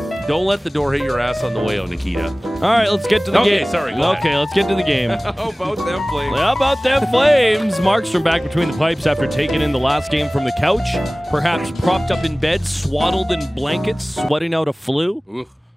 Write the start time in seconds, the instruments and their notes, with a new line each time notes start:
0.08 grand piano E5, muted upright bass stroke
0.19 upright bass A1, open hi-hat
0.23 grand piano D5
0.49 upright bass D2, closed hi-hat
0.69 open hi-hat
0.78 upright bass G1, open hi-hat
1.00 grand piano C5
1.09 grand piano D5, closed hi-hat
1.27 grand piano D#5, open hi-hat
1.37 upright bass B1, grand piano D5, open hi-hat
1.57 grand piano G#3 B3 D4 F4
1.68 closed hi-hat
1.86 open hi-hat
1.96 upright bass C2, open hi-hat
2.15 grand piano G3 B3 D4 E4
2.27 closed hi-hat
2.43 grand piano G3 B3 D4 E4, muted upright bass stroke, open hi-hat
2.54 upright bass G2, open hi-hat
2.85 grand piano D5, closed hi-hat
3.02 grand piano B4, muted upright bass stroke, open hi-hat
3.13 upright bass F2, grand piano C5, open hi-hat
3.31 grand piano G#3 C4 D#4 G4 D5
3.44 grand piano D#5, closed hi-hat
3.61 grand piano G#3 B3 D4 F#4 F5
3.71 upright bass E2, grand piano E5, open hi-hat
3.92 grand piano F#5
4.00 upright bass A#2, grand piano G#5, closed hi-hat
4.20 grand piano A#5, open hi-hat
4.30 upright bass D#2, grand piano A5, open hi-hat
4.52 grand piano G5
4.59 grand piano G3 A#3 D4 F4 F5, closed hi-hat
4.79 grand piano D#5, open hi-hat
4.88 upright bass A#1, grand piano D5, open hi-hat
5.09 grand piano F5
5.19 closed hi-hat
5.28 upright bass D2
5.37 upright bass D#2, open hi-hat
5.46 upright bass E2, open hi-hat
5.77 grand piano G3 B3 D4 F#4 C#6, closed hi-hat
5.95 upright bass B1, grand piano A#5, open hi-hat
6.06 upright bass A1, grand piano B5, open hi-hat
6.18 grand piano A5
6.25 grand piano B5, kick
6.37 grand piano C#6, closed hi-hat
6.55 grand piano B5, open hi-hat
6.64 upright bass D2, grand piano A5, open hi-hat
6.85 grand piano G5
6.95 upright bass A2, grand piano F#5, closed hi-hat
7.13 grand piano F#3 A3 B3 E4 E5, open hi-hat
7.24 upright bass A2, grand piano F#5, open hi-hat
7.43 grand piano E5
7.54 grand piano D5, closed hi-hat
7.73 grand piano C#5, open hi-hat
7.82 upright bass A2, grand piano C5, open hi-hat
8.03 grand piano E4
8.13 grand piano G4, closed hi-hat
8.31 grand piano C5, kick, ride
8.41 upright bass D2
8.60 grand piano F#3 A3 C4 E4, snare
8.72 closed hi-hat
8.89 muted upright bass stroke, open hi-hat
9.00 upright bass G1, grand piano D5, open hi-hat
9.18 grand piano E3 A3 B3 D4 C5
9.31 grand piano D5, closed hi-hat
9.39 upright bass A1
9.48 upright bass F#1, grand piano E3 A3 B3 E4 E5, kick, ride
9.58 upright bass D2
9.89 grand piano E5, closed hi-hat
9.97 upright bass E2
10.07 upright bass D2, grand piano D5
10.16 upright bass E2, open hi-hat
10.21 grand piano E5
10.38 grand piano F5
10.48 closed hi-hat
10.65 open hi-hat
10.74 upright bass B1, open hi-hat
10.80 grand piano F5
10.94 grand piano F3 G#3 B3 D4 E5
11.04 upright bass G#1, closed hi-hat
11.09 grand piano F5
11.24 grand piano F#5, open hi-hat
11.33 upright bass A1, open hi-hat
11.52 grand piano G3 B3 C4 E4
11.64 closed hi-hat
11.74 snare
11.82 grand piano G3 B3 C4 E4 G5, snare, open hi-hat
11.92 upright bass E1, grand piano F5, open hi-hat
12.12 grand piano E5, snare
12.23 closed hi-hat
12.42 open hi-hat
12.51 upright bass F#1, open hi-hat
12.82 closed hi-hat
12.99 grand piano G#3 A#3 C#4 E4 F#5, snare, open hi-hat
13.10 upright bass C#2, grand piano F5, open hi-hat
13.29 grand piano E5
13.40 closed hi-hat
13.58 open hi-hat
13.68 upright bass B1, grand piano F#3 G#3 C#4 D#4, open hi-hat
13.99 closed hi-hat
14.16 grand piano F#3 G#3 C#4 D#4 F#5, muted upright bass stroke, open hi-hat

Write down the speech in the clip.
Don't let the door hit your ass on the way out, Nikita. All right, let's get to the Okay, game. sorry, go okay, let's get to the game. How about them flames? How about them flames? Markstrom back between the pipes after taking in the last game from the couch, perhaps propped up in bed, swaddled in blankets, sweating out a flu.